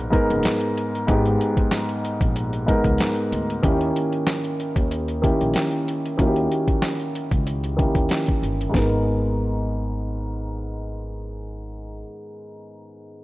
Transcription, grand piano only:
0.00 0.10 G#2 medium
0.00 0.11 G#3 medium
0.00 0.11 B3 medium
0.00 0.12 D#4 medium
0.00 0.13 A#4 loud
0.10 0.71 G#2 medium
0.10 0.71 G#3 medium
0.10 0.71 B3 medium
0.10 0.72 D#4 medium
0.10 0.72 A#4 loud
1.07 1.88 G#2 medium
1.07 1.88 G#3 medium
1.07 1.88 B3 medium
1.07 1.89 D#4 medium
1.07 1.89 G4 medium
2.66 3.27 G#2 medium
2.66 3.27 G#3 medium
2.66 3.27 B3 medium
2.66 3.27 D#4 medium
2.66 3.28 A#4 medium
3.62 4.43 D#3 medium
3.62 4.43 A#3 medium
3.62 4.44 C#4 medium
3.62 4.44 E4 medium
3.62 4.44 G4 medium
5.22 5.82 D#3 medium
5.22 5.82 A#3 medium
5.22 5.83 C#4 medium
5.22 5.83 E4 medium
5.22 5.83 G4 medium
6.17 6.98 D#3 medium
6.17 6.98 A#3 medium
6.17 6.99 C#4 medium
6.17 6.99 E4 medium
6.17 6.26 F#4 medium
6.26 7.03 G4 medium
7.77 8.37 D#3 medium
7.77 8.37 A#3 medium
7.77 8.38 C#4 medium
7.77 8.38 E4 medium
7.77 8.38 G4 medium
8.69 11.97 G#2 medium
8.69 12.00 G#3 medium
8.74 12.02 B3 medium
8.74 12.04 D#4 medium
8.78 12.06 A#4 medium

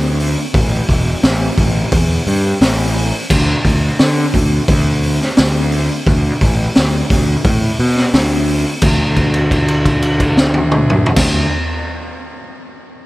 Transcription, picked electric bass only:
0.00 0.35 D2 loud
0.54 0.79 A1 medium
0.89 1.14 E1 medium
1.24 1.48 A1 medium
1.57 1.82 A1 medium
1.92 2.17 E2 loud
2.27 2.52 G2 loud
2.61 3.11 A1 loud
3.30 3.55 D2 medium
3.65 3.90 D2 medium
4.00 4.25 D3 loud
4.34 4.59 D2 loud
4.68 5.18 D2 loud
5.39 5.88 D2 loud
6.07 6.32 D2 medium
6.41 6.66 A1 medium
6.78 7.02 D2 medium
7.10 7.35 D2 medium
7.45 7.70 A2 loud
7.80 8.04 B2 loud
8.14 8.63 D2 loud
8.82 11.04 D2 medium
11.17 11.46 D2 loud

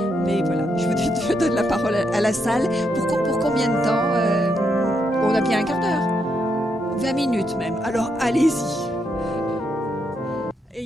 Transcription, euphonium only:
0.00 0.13 G3 medium
0.11 0.38 F3 medium
0.39 0.68 D#3 medium
0.67 0.93 F3 medium
0.94 1.07 C3 medium
1.22 1.77 A#2 medium
1.78 2.32 A#2 medium
2.33 2.62 C3 medium
2.61 2.88 F3 medium
2.89 3.43 E3 medium
3.44 3.99 D3 medium
4.00 4.55 F3 medium
4.55 4.91 G3 medium
5.12 5.64 E3 medium
5.68 6.23 F3 medium
6.24 6.37 C3 medium
6.52 6.65 C3 medium
6.80 7.09 A2 medium
7.08 7.35 A#2 soft
7.36 7.63 C3 soft
7.64 7.91 A2 medium
7.92 8.05 A#2 soft
8.21 8.48 C3 medium
8.48 8.76 D3 medium
8.76 9.04 A#2 medium
9.04 9.32 G2 soft
9.32 9.59 A2 medium
9.60 9.89 A#2 soft
9.88 10.15 G2 soft
10.16 10.43 A2 medium
10.44 10.51 G2 medium

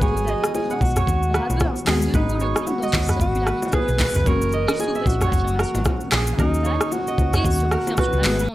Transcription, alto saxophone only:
0.02 0.51 G#4 loud
0.55 0.83 G#4 loud
0.82 1.87 F#4 medium
2.15 2.69 D#4 medium
2.68 3.20 F#4 loud
3.21 3.76 F#4 loud
3.74 4.29 B4 loud
4.27 4.80 A#4 loud
4.80 5.08 G#4 loud
5.07 6.12 F#4 loud
6.40 6.94 D#4 medium
6.93 7.45 F#4 loud
7.46 8.00 F#4 loud
7.99 8.49 B4 loud

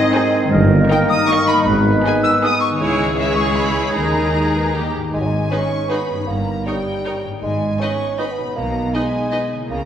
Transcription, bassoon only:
0.00 1.66 D#3 medium
1.66 2.50 D#3 medium
2.80 3.98 C#3 medium
3.96 4.95 D#3 soft
5.13 5.22 G#3 medium
5.21 5.28 F#3 medium
5.26 5.51 G#3 medium
5.51 5.91 C#4 medium
5.89 6.29 B3 medium
6.28 6.65 A#3 medium
6.66 7.22 G3 medium
7.43 7.82 G#3 medium
7.80 8.21 C#4 medium
8.19 8.27 B3 medium
8.25 8.33 C#4 soft
8.31 8.55 B3 medium
8.56 8.95 A#3 medium
8.94 9.50 G#3 medium
9.70 9.86 A#3 medium

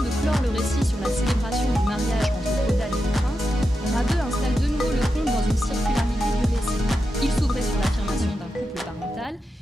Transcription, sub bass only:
0.00 0.21 C#2 loud
0.23 0.68 C#2 loud
0.70 0.79 C#2 medium
0.82 1.14 G#1 loud
1.17 1.50 G#1 loud
1.52 1.85 G#1 loud
1.87 2.20 G#1 loud
2.22 2.67 G#1 loud
2.69 3.02 G#1 loud
3.04 3.37 G#1 loud
3.39 3.72 G#1 loud
3.75 4.07 G#1 medium
4.10 4.54 G#1 loud
4.57 4.89 D#1 loud
4.92 5.24 D#1 loud
5.27 5.60 D#1 loud
5.62 5.95 D#1 loud
5.97 6.42 D#1 loud
6.44 6.77 D#1 loud
6.79 7.12 D#1 loud
7.14 7.47 D#1 loud
7.49 7.71 D#1 loud
7.73 8.17 D#1 loud
8.20 8.29 D#2 loud

